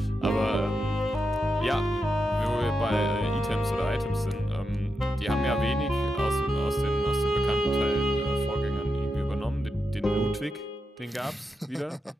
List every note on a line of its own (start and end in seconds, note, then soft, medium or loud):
0.00 0.16 G#1 loud
0.00 0.19 G#3 medium
0.00 0.19 C4 medium
0.00 0.20 D#4 medium
0.00 0.20 G4 medium
0.00 0.20 C5 medium
0.23 0.45 G1 loud
0.23 0.51 G#3 medium
0.23 0.57 A#3 medium
0.23 0.53 C4 medium
0.23 0.52 D#4 medium
0.23 0.53 G4 medium
0.23 0.54 C5 medium
0.52 0.75 G#1 medium
0.52 2.87 G#3 medium
0.52 1.16 C4 loud
0.52 2.87 D#4 medium
0.52 2.87 G4 medium
0.52 2.88 C5 medium
0.83 1.04 G#1 medium
1.13 1.34 G#1 medium
1.13 1.63 D#4 loud
1.42 1.64 G#1 medium
1.61 2.05 F4 loud
1.72 1.94 G#1 loud
2.02 2.24 G#1 loud
2.02 2.64 D#4 loud
2.32 2.53 G#1 medium
2.61 2.83 G1 medium
2.61 2.91 C#4 medium
2.90 3.12 G#1 loud
2.90 5.24 G#3 medium
2.90 5.24 D#4 medium
2.90 3.24 D#4 loud
2.90 5.25 G4 medium
2.90 5.25 C5 medium
3.21 3.42 G#1 medium
3.21 4.40 A#3 medium
3.50 3.72 G#1 loud
3.80 4.02 G#1 medium
4.10 4.31 G#1 loud
4.39 4.61 G#1 loud
4.68 4.90 G#1 medium
4.98 5.20 C2 medium
4.98 5.14 C4 medium
5.27 5.50 C#2 loud
5.27 7.62 G#3 medium
5.27 7.62 C#4 medium
5.27 5.85 C#4 loud
5.27 7.62 F4 medium
5.27 7.63 C#5 medium
5.58 5.79 C#2 loud
5.88 6.09 C#2 loud
5.88 6.16 F4 loud
6.18 6.39 C#2 loud
6.18 6.45 G4 loud
6.48 6.69 C#2 loud
6.48 9.41 G#4 loud
6.77 6.98 C#2 loud
7.06 7.28 C#2 loud
7.36 7.58 C2 medium
7.65 7.87 C#2 loud
7.65 9.99 G#3 medium
7.65 9.99 C#4 medium
7.65 10.00 F4 medium
7.65 10.00 C#5 medium
7.95 8.17 C#2 loud
8.25 8.47 C#2 loud
8.55 8.77 C#2 loud
8.85 9.06 C#2 loud
9.15 9.36 C#2 loud
9.44 9.66 C#2 medium
9.74 9.96 G1 medium
10.04 10.32 G#1 medium
10.04 10.31 G#3 medium
10.04 10.31 D#4 medium
10.04 10.31 G4 medium
10.04 10.32 G#4 medium
10.04 10.31 C5 medium